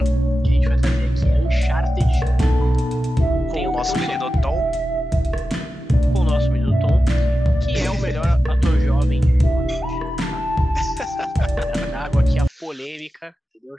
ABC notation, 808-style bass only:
X:1
M:4/4
L:1/16
Q:"Swing 16ths" 1/4=77
K:Edor
V:1 name="808-style bass" clef=bass
B,,,2 B,,,4 B,,,4 B,,,2 B,,,2 z2 | E,,,4 z2 E,,,4 E,,,2 z2 B,,,2- | B,,,2 F,, B,,,3 A,,,4 B,,,2 B,,,3 B,,, | E,,,6 E,,,2 z2 E,,,4 B,,,2 |]